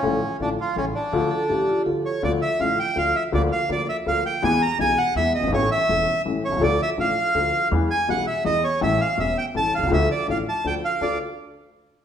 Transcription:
<<
  \new Staff \with { instrumentName = "Bandoneon" } { \time 3/4 \key d \minor \tempo 4 = 164 cis'4 d'8 f'8 cis'8 d'8~ | d'2 r8 cis''8 | d''8 e''8 f''8 g''8 f''8 e''8 | d''8 f''8 d''8 e''8 f''8 g''8 |
gis''8 bes''8 gis''8 fis''8 e''8 ees''8 | cis''8 e''4. r8 cis''8 | d''8 e''8 f''2 | r8 gis''8 fis''8 e''8 ees''8 cis''8 |
e''8 f''8 e''8 g''8 a''8 f''8 | e''8 d''8 f''8 a''8 g''8 f''8 | d''8 r2 r8 | }
  \new Staff \with { instrumentName = "Vibraphone" } { \time 3/4 \key d \minor r2. | r8 a'8 g'8 f'8 a'4 | r2. | r2. |
r2. | r2. | r2. | r2. |
r2. | r2. | r2. | }
  \new Staff \with { instrumentName = "Upright piano" } { \clef bass \time 3/4 \key d \minor <a,, a, d f a f'>8 r8 <a,, a, d f a f'>8 r8 <a,, a, cis e a e'>8 r8 | <d, d f a f'>8 r8 <a,, a, d f a f'>8 r8 <d, d f a f'>8 r8 | <d, d f a f'>8 r8 <a,, a, d f a f'>8 r8 <d, d f a f'>8 r8 | <d, d f bes f'>8 r8 <d, d f bes f'>8 r8 <d, d f bes f'>8 r8 |
<e, e gis b gis'>8 r8 <b,, b, e gis b gis'>8 r8 <e, e gis b gis'>8 r32 fis,,32 g,,32 gis,,32 | <a,, a, e a cis' a'>8 r8 <e,, e, e a cis' a'>8 r8 <a,, a, e a cis' a'>8 r32 b,,32 c,32 cis,32 | <d, d f a d' a'>8 r8 <a,, a, f a d' a'>8 r8 <d, d f a d' a'>8 r8 | <e, e gis b gis'>8 r8 <b,, b, e gis b gis'>8 r8 <e, e gis b gis'>8 r8 |
<a,, a, e a cis' a'>8 r8 <e,, e, e a cis' a'>8 r8 <a,, a, e a cis' a'>8 r32 b,,32 c,32 cis,32 | <d, d f a d' a'>8 r8 <a,, a, f a d' a'>8 r8 <d, d f a d' a'>8 r8 | <d, d' f' a'>8 r2 r8 | }
  \new Staff \with { instrumentName = "Upright bass" } { \clef bass \time 3/4 \key d \minor a,,16. r8 r32 a,,16. r8 r32 a,,16. r8 r32 | d,16. r8 r32 a,,16. r8 r32 d,16. r8 r32 | d,16. r8 r32 a,,16. r8 r32 d,16. r8 r32 | d,16. r8 r32 d,16. r8 r32 d,16. r8 r32 |
e,16. r8 r32 b,,16. r8 r32 e,16. r16 fis,,32 g,,32 gis,,32 | a,,16. r8 r32 e,,16. r8 r32 a,,16. r16 b,,32 c,32 cis,32 | d,16. r8 r32 a,,16. r8 r32 d,16. r8 r32 | e,16. r8 r32 b,,16. r8 r32 e,16. r8 r32 |
a,,16. r8 r32 e,,16. r8 r32 a,,16. r16 b,,32 c,32 cis,32 | d,16. r8 r32 a,,16. r8 r32 d,16. r8 r32 | d,8 r2 r8 | }
>>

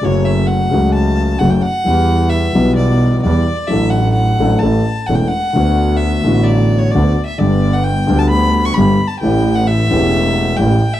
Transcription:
<<
  \new Staff \with { instrumentName = "Violin" } { \time 4/4 \key d \major \tempo 4 = 131 cis''8 e''8 fis''4 a''4 fis''16 g''16 fis''8~ | fis''4 e''4 d''4 d''4 | e''8 fis''8 fis''4 a''4 fis''16 g''16 fis''8~ | fis''4 e''4 d''8. cis''16 d''8. e''16 |
d''8. fis''16 g''8. a''16 b''8. cis'''16 b''8. a''16 | g''8. fis''16 e''2 g''8. e''16 | }
  \new Staff \with { instrumentName = "Grand piano" } { \clef bass \time 4/4 \key d \major <fis, cis fis a fis'>4. <cis, cis fis a fis'>4. <fis, cis fis a fis'>8 r8 | <e, e g b g'>4. <b,, b, e g b g'>4. <e, e g b g'>8 r8 | <a,, a, fis a d' a'>4. <a,, a, fis a d' a'>8 <a,, a, e a cis' a'>8 r8 <e,, e, e a cis' a'>8 r8 | <d, d a b fis'>4. <a,, a, d a b fis'>4. <d, d a b fis'>8 r8 |
<g,, g, d g b g'>4. <d, d g b g'>4. <g,, g, d g b g'>8 r8 | <a,, a, e a cis' g'>4. <e,, e, e a cis' g'>4. <a,, a, e a cis' g'>8 r8 | }
  \new Staff \with { instrumentName = "Double bass" } { \clef bass \time 4/4 \key d \major fis,,4. cis,4. fis,,8 r8 | e,4. b,,4. e,8 r8 | a,,4. a,,8 a,,8 r8 e,,8 r8 | d,4. a,,4. d,8 r8 |
g,,4. d,4. g,,8 r8 | a,,4. e,,4. a,,8 r8 | }
>>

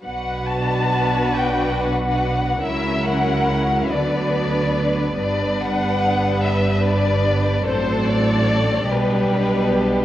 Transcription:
<<
  \new Staff \with { instrumentName = "Violin section" } { \time 6/8 \key b \minor \tempo 4. = 47 fis''8 a''4 g''8 fis''4 | e''8 fis''4 d''4. | d''8 fis''4 e''8 d''4 | c''8 d''4 b'4. | }
  \new Staff \with { instrumentName = "Violin section" } { \time 6/8 \key b \minor <fis' b'>2. | <e' ais'>4. <d' b'>4. | <d' b'>2. | <d' a'>4. <d' g'>4. | }
  \new Staff \with { instrumentName = "Viola section" } { \time 6/8 \key b \minor <fis d'>2. | <fis cis'>4. <fis b>4. | <g b>2. | <fis c'>4. <g b>4. | }
  \new Staff \with { instrumentName = "Cello section" } { \clef bass \time 6/8 \key b \minor b,2. | cis4. d4. | g,2. | a,4. b,4. | }
  \new Staff \with { instrumentName = "Double bass section" } { \clef bass \time 6/8 \key b \minor b,,2. | cis,4. d,4. | g,,2. | a,,4. b,,4. | }
>>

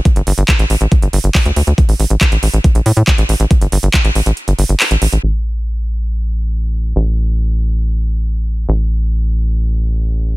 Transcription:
<<
  \new Staff \with { instrumentName = "Analog synth bass" } { \clef bass \time 4/4 \key g \dorian \tempo 4 = 139 r16 g,,16 g,,16 g,,16 r16 a,,16 a,,16 a,,16 r16 g,,16 g,,16 g,,16 r16 d,16 d,16 d,16 | r16 a,,16 a,,16 a,,16 r16 a,,16 a,,16 a,,16 r16 bes,,16 a,16 a,16 r16 a,,16 a,,16 a,,16 | r16 g,,16 g,,16 g,,16 r16 a,,16 a,,16 a,,16 r16 g,,16 g,,16 g,,16 r16 a,,16 a,,16 a,,16 | a,,1 |
a,,1 | a,,1 | }
  \new DrumStaff \with { instrumentName = "Drums" } \drummode { \time 4/4 <hh bd>16 hh16 hho16 hh16 <hc hh bd>16 hh16 hho16 hh16 <hh bd>16 hh16 hho16 hh16 <hc hho bd>16 hh16 hho16 hh16 | <hh bd>16 hho16 hho16 hh16 <hc hh bd>16 hh16 hho16 hh16 <hh bd>16 hh16 hho16 hh16 <hc hh bd>16 hh16 hho16 hh16 | <hh bd>16 hh16 hho16 hh16 <hc hh bd>16 hh16 hho16 hh16 hh16 hh16 hho16 hh16 <hc hho>16 hh16 hho16 hh16 | r4 r4 r4 r4 |
r4 r4 r4 r4 | r4 r4 r4 r4 | }
>>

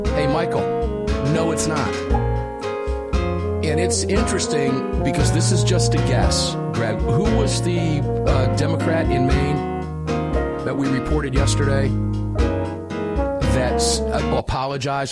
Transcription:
<<
  \new Staff \with { instrumentName = "Grand piano" } { \time 4/4 \key bes \minor \tempo 4 = 117 r1 | <des' bes' c'' aes''>1 | <ees' aes' ces'' f''>2 <d' aes' bes' fis''>2 | <ees' des'' f''>2. <ees' des'' f''>4 |
<c' bes' f''>2.~ <c' bes' f''>8 <c' ges' bes' f''>8 | <des' f' bes' ees''>1 | <fes' aes' bes' ees''>1 | }
  \new Staff \with { instrumentName = "Nylon-string guitar" } { \time 4/4 \key bes \minor << { <ges bes ees'>4 <ges bes ees'>4 <ees a cis'>8 <ees a cis'>4 <cis' gis' c''>8~ | <cis' gis' c''>4 <des' aes' c''>4 <des' aes' c''>4. r8 | <ces' ees' aes'>4 <ces' ees' aes'>8 r8 <aes d' fis'>4. <fis cis' f'>8~ | <fis cis' f'>4 <ges des' f'>8 r8 <ges des' f'>2 |
<ges c' f'>8 r8 <ges c' f'>4 <ges c'>4 r8 <f bes ees'>8~ | <f bes ees'>4 <f bes ees'>8 r8 <f bes ees'>2 | <fes bes ees'>8 r8 <fes bes ees'>8 r8 <fes bes ees'>4 r8 <ees bes des'>8 | } \\ { c2 f,2 | bes2 f2 | f2 bes,2 | ees2 bes,2 |
aes,2 ees2 | des2 aes,2 | ges,2 des2 | } >> }
  \new Staff \with { instrumentName = "Trombone" } { \time 4/4 \key bes \minor c'8 bes4 aes8 a4. r8 | r2 f8 aes8 bes8 g8 | aes8 bes8 g8 f8 fis8 aes8 bes8 ces'8 | c'8 ees8 ges8 bes8 c'8 ees8 ges8 bes8 |
c'8 des'8 ees'8 f'8 ges'4 r4 | r1 | des'8 fes8 aes8 des'8 c'8 bes8 a8 bes8 | }
  \new Staff \with { instrumentName = "Upright bass" } { \clef bass \time 4/4 \key bes \minor c,8 r4. f,2 | bes,,8 r4. f,2 | f,,8 r4. bes,,2 | ees,8 r4. bes,,2 |
aes,,8 r4. ees,2 | des,8 r4. aes,,2 | ges,8 r4. des,2 | }
  \new DrumStaff \with { instrumentName = "Drums" } \drummode { \time 4/4 <hh bd ss>8 hh8 hh8 <hh bd>8 \tuplet 3/2 { <bd sn>8 sn8 r8 sn8 sn8 sn8 } | <hh bd>8 hh8 <hh ss>8 <hh bd>8 <hh bd ss>8 hh8 hh8 hh8 | <hh bd ss>8 hh8 hh8 <hh bd>8 <hh bd ss>8 hh8 hh8 <hh ss>8 | <hh bd>8 hh8 <hh ss>8 <hh bd>8 <hh bd ss>8 hh8 hh8 hh8 |
<hh bd ss>8 hh8 hh8 <hh bd>8 <hh bd ss>8 hh8 hh8 <hh ss>8 | <hh bd>8 hh8 <hh ss>8 <hh bd>8 <hh bd ss>8 hh8 hh8 hh8 | <hh bd ss>8 hh8 hh8 <hh bd>8 <hh bd ss>8 hh8 hh8 <hh ss>8 | }
>>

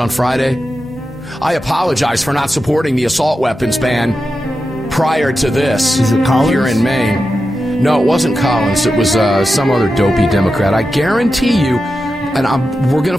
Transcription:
<<
  \new Staff \with { instrumentName = "Cello" } { \time 4/4 \key c \minor \tempo 4 = 75 b4 c'2~ c'8 r8 | ees'16 c'16 d'8 c'8 bes8 c'2 | d'8 g8 b4 d'8 ees'8 f'16 g'16 aes'16 g'16 | f'8 ees'8 d'8 c'8 d'4 c'4 | }
  \new Staff \with { instrumentName = "Grand piano" } { \clef bass \time 4/4 \key c \minor \tuplet 3/2 { c,8 ees8 c'8 ees8 g4 g,8 ees8 c'8 ees8 g8 c'8 } | \tuplet 3/2 { c,8 ees8 c'8 ees8 g8 c'8 g,8 ees8 c'8 ees8 g8 c'8 } | \tuplet 3/2 { b,,8 f8 d'8 f8 g8 d'8 b,,8 f8 d'8 f8 g8 d'8 } | \tuplet 3/2 { c,8 ees8 c'8 ees8 g8 c'8 f,8 f8 d'8 f8 aes8 d'8 } | }
>>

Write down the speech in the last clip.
on Friday. I apologize for not supporting the assault weapons ban prior to this. Is it Collins? Here in Maine. No, it wasn't Collins. It was uh, some other dopey Democrat. I guarantee you, and I'm, we're going